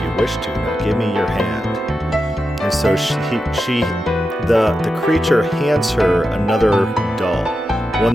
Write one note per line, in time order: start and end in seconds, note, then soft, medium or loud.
0.00 0.13 A#1 medium
0.00 0.18 A3 loud
0.00 0.18 B3 medium
0.00 0.19 C4 medium
0.00 0.19 E4 medium
0.00 1.91 G4 loud
0.00 0.19 A4 medium
0.00 0.17 C5 medium
0.18 0.37 A1 loud
0.18 0.35 A3 loud
0.18 0.35 B3 medium
0.18 0.35 C4 medium
0.18 0.35 E4 medium
0.18 0.36 A4 loud
0.18 0.69 C5 loud
0.43 0.59 A3 medium
0.43 0.59 B3 medium
0.43 0.60 C4 medium
0.43 0.60 E4 medium
0.43 0.60 A4 medium
0.55 0.64 A1 loud
0.67 0.83 A3 medium
0.67 0.84 B3 medium
0.67 0.84 C4 medium
0.67 0.84 E4 medium
0.67 0.84 A4 medium
0.67 1.12 B4 medium
0.79 0.93 A1 loud
0.91 1.10 A2 loud
0.91 1.07 A3 medium
0.91 1.08 B3 medium
0.91 1.08 C4 medium
0.91 1.08 E4 medium
0.91 1.08 B4 medium
1.15 1.32 A3 loud
1.15 1.32 B3 medium
1.15 1.32 C4 medium
1.15 1.32 E4 medium
1.15 1.32 F#4 loud
1.15 1.41 A4 medium
1.28 1.37 A1 loud
1.39 1.58 A2 loud
1.39 1.56 A3 medium
1.39 1.56 B3 medium
1.39 1.56 C4 medium
1.39 1.57 E4 medium
1.39 1.85 C5 medium
1.39 1.56 C5 medium
1.64 1.73 A2 loud
1.64 1.81 A3 medium
1.64 1.81 B3 medium
1.64 1.81 C4 medium
1.64 1.81 E4 medium
1.64 1.81 A4 medium
1.88 1.97 D2 loud
1.88 2.27 A3 medium
1.88 2.27 C4 medium
1.88 2.27 D4 medium
1.88 2.28 F#4 medium
1.88 2.28 A4 medium
2.00 2.10 D#2 medium
2.12 2.31 D2 loud
2.12 2.62 E5 loud
2.37 2.55 D2 loud
2.37 2.53 A3 medium
2.37 2.53 C4 medium
2.37 2.54 D4 medium
2.37 2.54 F#4 medium
2.37 2.54 C5 medium
2.60 2.78 A3 medium
2.60 2.78 C4 medium
2.60 2.78 D4 medium
2.60 2.78 F#4 medium
2.60 2.78 C5 medium
2.60 2.86 D5 loud
2.73 2.87 D2 loud
2.85 3.03 D3 loud
2.85 3.01 A3 medium
2.85 3.02 C4 medium
2.85 3.02 D4 medium
2.85 3.02 F#4 medium
2.85 3.02 A4 medium
2.85 3.60 E5 loud
3.09 3.28 D3 loud
3.09 3.26 A3 loud
3.09 3.26 C4 medium
3.09 3.26 D4 medium
3.09 3.26 F#4 medium
3.09 3.26 B4 loud
3.34 3.50 A3 medium
3.34 3.50 C4 medium
3.34 3.50 D4 medium
3.34 3.50 F#4 medium
3.34 3.51 A4 medium
3.45 3.55 D2 medium
3.58 3.74 A3 medium
3.58 3.74 C4 medium
3.58 3.74 D4 medium
3.58 3.74 F#4 medium
3.58 3.75 A4 medium
3.58 3.80 C5 loud
3.82 4.00 F2 loud
3.82 3.98 A3 medium
3.82 3.98 C4 medium
3.82 3.99 D4 medium
3.82 3.99 F#4 medium
3.82 3.99 A4 medium
3.82 4.07 C5 medium
4.06 4.24 E2 loud
4.06 4.23 B3 medium
4.06 4.23 E4 medium
4.06 4.23 F#4 medium
4.06 4.23 G4 medium
4.06 4.51 B4 loud
4.06 4.23 B4 loud
4.31 4.47 B3 medium
4.31 4.47 E4 medium
4.31 4.47 F#4 medium
4.31 4.47 G4 medium
4.31 4.47 D5 medium
4.43 4.52 E2 medium
4.54 4.71 B3 medium
4.54 4.71 E4 medium
4.54 4.71 F#4 medium
4.54 4.71 G4 medium
4.54 5.05 A4 medium
4.54 4.71 B4 medium
4.67 4.76 E2 loud
4.79 4.97 E3 loud
4.79 4.95 B3 medium
4.79 4.95 E4 medium
4.79 4.96 F#4 medium
4.79 4.96 G4 medium
4.79 4.96 B4 medium
5.03 5.19 B3 loud
5.03 5.20 E4 medium
5.03 5.20 F#4 medium
5.03 5.28 G4 medium
5.03 5.20 G4 medium
5.03 5.20 A4 loud
5.15 5.24 E2 loud
5.27 5.45 E3 loud
5.27 5.43 B3 medium
5.27 5.44 E4 medium
5.27 5.44 F#4 medium
5.27 5.44 G4 medium
5.27 5.72 B4 medium
5.27 5.44 B4 medium
5.51 5.61 E3 loud
5.51 5.68 B3 medium
5.51 5.68 E4 medium
5.51 5.68 F#4 medium
5.51 5.68 G4 medium
5.51 5.68 A4 medium
5.75 5.85 A2 loud
5.75 5.92 B3 medium
5.75 5.92 E4 medium
5.75 5.92 F#4 medium
5.75 5.92 G4 medium
5.75 5.92 B4 medium
5.88 5.97 A#1 medium
5.99 6.18 A1 loud
5.99 6.16 B3 loud
5.99 6.16 C4 medium
5.99 6.16 E4 medium
5.99 6.16 A4 medium
5.99 6.16 B4 loud
5.99 6.45 E5 medium
6.24 6.42 A1 loud
6.24 6.40 B3 medium
6.24 6.40 C4 medium
6.24 6.40 E4 medium
6.24 6.41 A4 medium
6.24 6.41 C5 medium
6.48 6.64 B3 medium
6.48 6.64 C4 medium
6.48 6.65 E4 medium
6.48 6.65 A4 medium
6.48 6.65 B4 medium
6.48 6.71 G5 medium
6.60 6.70 A1 loud
6.72 6.91 A2 loud
6.72 6.89 B3 medium
6.72 6.89 C4 medium
6.72 6.89 E4 medium
6.72 6.89 A4 medium
6.72 6.89 B4 medium
6.72 6.78 A5 loud
6.96 7.15 A2 loud
6.96 7.12 B3 loud
6.96 7.13 C4 medium
6.96 7.13 E4 medium
6.96 7.13 A4 medium
6.96 7.13 D5 loud
6.96 7.42 B5 loud
7.21 7.37 B3 medium
7.21 7.37 C4 medium
7.21 7.37 E4 medium
7.21 7.37 A4 medium
7.21 7.38 D5 medium
7.33 7.42 A1 medium
7.45 7.61 B3 medium
7.45 7.61 C4 medium
7.45 7.62 E4 medium
7.45 7.62 A4 medium
7.45 7.62 B4 medium
7.45 7.70 A5 loud
7.69 7.88 A#1 medium
7.69 7.85 B3 medium
7.69 7.85 C4 medium
7.69 7.86 E4 medium
7.69 7.86 A4 medium
7.69 7.86 C5 medium
7.69 7.75 G5 loud
7.93 8.12 A1 loud
7.93 8.09 B3 loud
7.93 8.09 C4 medium
7.93 8.10 E4 medium
7.93 8.10 A4 medium
7.93 8.10 B4 loud
7.93 8.12 F#5 loud